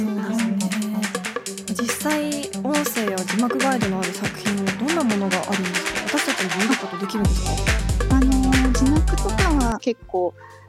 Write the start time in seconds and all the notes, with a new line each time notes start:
0.08 G4
0.18 A3
0.29 A3
0.39 G3, clap, closed hi-hat, riser
0.50 G3
0.60 F#3, open hi-hat
0.72 A3, clap, closed hi-hat
0.82 G4, closed hi-hat
0.93 G3
1.03 G3, clap, open hi-hat
1.15 F#3, cross-stick, closed hi-hat
1.25 A3, clap, closed hi-hat
1.36 G4, cross-stick
1.46 G3, open hi-hat
1.58 G3, closed hi-hat
1.68 F#3, closed hi-hat
1.79 A3, cross-stick
1.89 G4, cross-stick, clap, open hi-hat
2.00 G3, closed hi-hat
2.10 G3, clap, closed hi-hat
2.22 F#3
2.32 A3, open hi-hat
2.43 G4, closed hi-hat
2.53 G3, closed hi-hat
2.65 G3
2.75 F#3, clap, open hi-hat
2.86 A3, cross-stick, closed hi-hat
2.96 G4, clap, closed hi-hat
3.08 G3, cross-stick
3.18 G3, open hi-hat
3.29 F#3, clap, closed hi-hat
3.39 A3, closed hi-hat
3.50 G4, cross-stick
3.60 G3, cross-stick, clap, open hi-hat
3.72 G3, closed hi-hat
3.82 F#3, kick, clap, closed hi-hat
3.93 A3
4.03 G4, clap, open hi-hat
4.15 G3, closed hi-hat
4.25 kick, clap, closed hi-hat
4.36 F#3
4.46 A3, kick, clap, open hi-hat
4.57 G4, closed hi-hat
4.68 G3, kick, clap, closed hi-hat
4.79 G3
4.89 F#3, clap, open hi-hat
5.00 A3, closed hi-hat
5.10 G4, kick, clap, closed hi-hat
5.22 G3
5.32 G3, clap, open hi-hat
5.43 F#3, closed hi-hat
5.53 A3, kick, clap, closed hi-hat
5.65 G4, clap
5.75 G3, clap, open hi-hat
5.86 G3, clap, closed hi-hat
5.96 F#3, kick, clap, closed hi-hat
6.08 A3, clap, open hi-hat
6.18 G4, clap, open hi-hat
6.29 G3, clap, closed hi-hat
6.39 G3, kick, clap, closed hi-hat
6.50 F#3, clap
6.60 G3, kick, clap, open hi-hat
6.72 G3, clap, closed hi-hat
6.82 A3
6.93 G4
7.03 A3, high tom
7.15 A3, mid tom
7.25 G3, kick, closed hi-hat, crash
7.36 G1 F#3, closed hi-hat
7.46 G1 G4, closed hi-hat, open hi-hat, ride
7.58 G1 G3, closed hi-hat
7.68 A3, kick, snare, clap, closed hi-hat
7.79 A1 G3, snare, closed hi-hat
7.89 G1 F#3, kick, closed hi-hat, open hi-hat, ride
8.00 G1 G4, cross-stick, closed hi-hat
8.10 G3, kick, closed hi-hat
8.21 G1 A3, cross-stick, closed hi-hat
8.32 G1 G3, closed hi-hat, open hi-hat, ride
8.43 G1 F#3, snare, closed hi-hat
8.53 G4, kick, snare, clap, closed hi-hat
8.65 G1 G3, cross-stick, closed hi-hat
8.74 G1 A3, cross-stick, closed hi-hat, open hi-hat, ride
8.86 G1 G3, closed hi-hat
8.96 F#3, kick, closed hi-hat
9.07 G1 G4, snare, closed hi-hat
9.18 G1 G3, closed hi-hat, open hi-hat, ride
9.29 G1 A3, closed hi-hat
9.39 G3, kick, snare, clap, closed hi-hat
9.50 G1 F#3, closed hi-hat
9.60 G1 G4, closed hi-hat, open hi-hat, ride